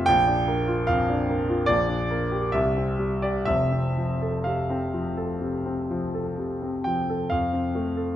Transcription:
grand piano
Already playing: F2 A3 C4 F4
0.06 A#1 G5
0.27 D4
0.48 A#3
0.68 F4
0.87 F2 F5
1.09 D4
1.30 A#3
1.49 F4
1.66 A#1 D5
1.88 D4
2.11 A#3
2.32 G4
2.52 C2 E5
2.77 C4
2.99 G3
3.22 G4 D5
3.45 F1 F2 E5
3.72 C4
3.98 F3
4.22 A4
4.44 C3 F5
4.70 C4
4.94 F3
5.17 A4
5.41 C3
5.66 C4
5.91 F3
6.14 A4
6.38 C3
6.62 C4
6.84 F3 G5
7.09 A4
7.30 F2 F5
7.53 C4
7.75 A3
7.97 A4

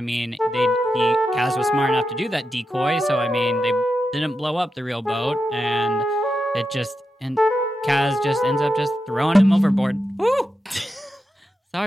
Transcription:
flugelhorn
0.39 A4
0.55 B4
0.84 A4
0.98 A4
1.28 F#4
1.58 G#4
1.88 A4
2.72 F#4
3.01 D5
3.15 C#5
3.31 B4
5.05 G#4
5.20 A4
5.50 G#4
5.62 G#4
6.23 C#5
7.37 A4
7.50 B4
7.80 A4
7.96 G#4
8.26 A4
8.37 B4
8.52 A4
9.09 A4

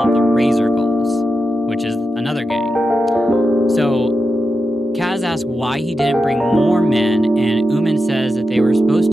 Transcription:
tine electric piano
Already playing: F5 D6
0.04 A#3 D4 F4 A4
0.09 D5
2.50 D5 A#5
2.75 A#4 G5
2.90 A4 F5
3.15 F4 D5
3.28 A#3 D4 G4 G#4
3.32 C5
5.99 G#4 F5
6.14 A#4 G5
6.40 D5 A#5
6.52 A3 D#4 F4 G4
6.57 D5
8.56 A3 D#4 F4 G4 A4

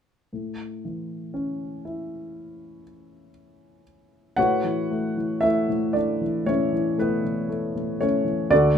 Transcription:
grand piano
0.33 A2
0.85 E3
1.34 C#4
1.85 E4
4.36 A2 F#4 B4 C#5 F#5
4.64 E3
4.91 A3
5.17 E3
5.41 A3 E4 E5
5.68 A2
5.93 A3 D4 D5
6.21 E3
6.46 A2 C#4 E4 C#5
6.72 E3
6.98 A3 B3 E4 B4
7.24 E3
7.49 A3
7.75 A2
8.00 A3 C#4 C#5
8.25 E3
8.50 D2 D4 F#4 A4 D5

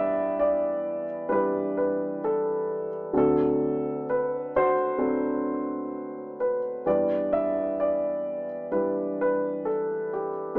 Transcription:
grand piano
Already playing: E2 E3 G3 D4 E4 G4 B4 D5 E5
0.39 D5
1.29 G3 D4 E4 G4 B4
1.77 B4
2.24 A4
3.13 D2 D3 F#3 C4 D4 A4
3.17 F#4 A4
4.10 B4
4.56 F#4 C5
4.98 F#3 C4 D4 A4
6.40 B4
6.86 E2 E3 G3 D4 E4 G4 B4 D5
7.33 E5
7.80 D5
8.71 G3 D4 E4 G4 B4
9.21 B4
9.65 A4
10.13 G4
10.55 D2 A3 D4 F#4

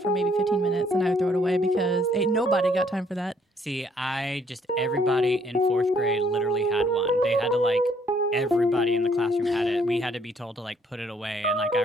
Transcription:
tonewheel organ
0.05 G#4
0.91 F#4
1.75 A#4
2.46 C#5
4.69 A#4
4.97 F#4
5.55 F#4
5.96 G#4
6.80 A#4
7.09 B4
7.22 C#5
7.43 A#4
7.51 B4
8.08 G#4
8.51 F4
8.77 F4
11.44 D#5
11.72 B4

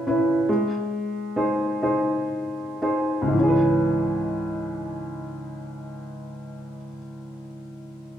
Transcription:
upright piano
Already playing: C#3 C#4 E4 B4
0.07 C#4 E4 B4
0.49 G#3
1.36 D#4 G#4 C5
1.82 D#4 G#4 C5
2.82 D#4 G#4 C5
3.22 C#2
3.27 G#2
3.33 E3
3.37 C#4
3.43 G#4
3.48 B4

